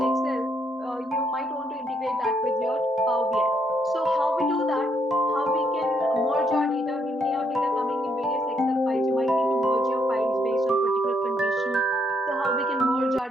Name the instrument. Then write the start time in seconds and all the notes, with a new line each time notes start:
celesta
Already playing: C4 C5
0.00 E5 C6
1.11 A5
1.87 G5
2.07 B5
2.24 A4 A5
2.43 C5
2.61 E5
2.79 C5
2.98 E5 A5
3.15 C5
3.33 E5 C6
3.52 D5
3.70 C5
3.87 E5
4.05 C5 B5
4.23 E5
4.40 D4 A5
4.59 C5
4.76 A4
4.93 C5
5.11 F5 C6
5.28 A4
5.46 C5 A5
5.64 B4
5.82 C5 G5
5.99 E5 F5
6.16 A4 F5
6.33 C5 A5
6.51 D4 G5
6.69 B4
6.86 D5
7.03 B4
7.21 F5 G5
7.38 D5
7.55 B4 B5
7.72 A4
7.89 B4
8.06 F5
8.23 D5 A5
8.42 B4
8.58 C4 G5
8.76 C5
8.94 G4
9.11 C5
9.28 E5 B5
9.45 G4
9.63 C5 C6
9.81 B4
9.99 C5
10.17 E5
10.34 G4
10.52 C5
10.69 G4 D6
10.87 B5
11.04 D5
11.22 B5
11.39 D5 A6
11.57 B4
11.74 B5 G6
11.92 A5
12.10 B5
12.27 D5
12.45 B4 F6
12.62 B5
12.80 C4 E6
12.98 C5
13.15 G4